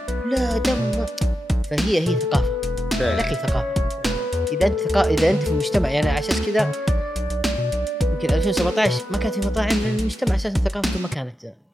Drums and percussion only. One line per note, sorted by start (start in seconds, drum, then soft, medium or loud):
0.08 closed hi-hat medium
0.37 closed hi-hat medium
0.51 closed hi-hat medium
0.65 snare loud
0.65 closed hi-hat medium
0.93 closed hi-hat medium
1.08 closed hi-hat medium
1.21 kick medium
1.21 closed hi-hat medium
1.50 kick medium
1.50 closed hi-hat medium
1.64 closed hi-hat medium
1.78 snare loud
1.78 closed hi-hat medium
2.06 closed hi-hat medium
2.21 closed hi-hat medium
2.35 kick loud
2.35 closed hi-hat medium
2.63 closed hi-hat medium
2.77 closed hi-hat medium
2.91 snare loud
2.91 closed hi-hat medium
3.20 closed hi-hat medium
3.34 closed hi-hat medium
3.48 kick medium
3.48 closed hi-hat medium
3.76 kick medium
3.76 closed hi-hat medium
3.90 closed hi-hat medium
4.04 snare loud
4.04 closed hi-hat medium
4.33 closed hi-hat medium
4.47 closed hi-hat medium
4.61 closed hi-hat medium
4.90 closed hi-hat medium
5.04 closed hi-hat medium
5.17 snare loud
5.17 closed hi-hat medium
5.46 closed hi-hat medium
5.60 closed hi-hat medium
5.74 kick medium
5.74 closed hi-hat medium
6.03 kick medium
6.03 closed hi-hat medium
6.17 closed hi-hat medium
6.31 snare loud
6.31 closed hi-hat medium
6.59 closed hi-hat medium
6.73 closed hi-hat medium
6.88 kick loud
6.88 closed hi-hat medium
7.16 closed hi-hat medium
7.30 closed hi-hat medium
7.44 snare loud
7.44 closed hi-hat medium
7.72 closed hi-hat medium
7.87 closed hi-hat medium
8.01 kick medium
8.01 closed hi-hat medium
8.29 kick medium
8.29 closed hi-hat medium
8.43 closed hi-hat medium
8.57 snare loud
8.57 closed hi-hat medium
8.85 closed hi-hat medium
9.00 closed hi-hat medium
9.14 closed hi-hat medium
9.42 closed hi-hat medium
9.57 closed hi-hat medium
9.70 snare loud
9.70 closed hi-hat medium
9.99 closed hi-hat medium
10.13 closed hi-hat medium
10.27 kick medium
10.27 closed hi-hat medium
10.55 kick medium
10.55 closed hi-hat medium
10.70 closed hi-hat medium
10.84 snare loud
10.84 closed hi-hat medium
11.12 closed hi-hat medium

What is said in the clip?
لا دم فهي هي ثقافة. الاكل ثقافه فعلا. إذا أنت ثقا... إذا أنت في المجتمع يعني على أساس كذا يمكن 2017 ما كانت في مطاعم لأن المجتمع أساسا ثقافته ما كانت.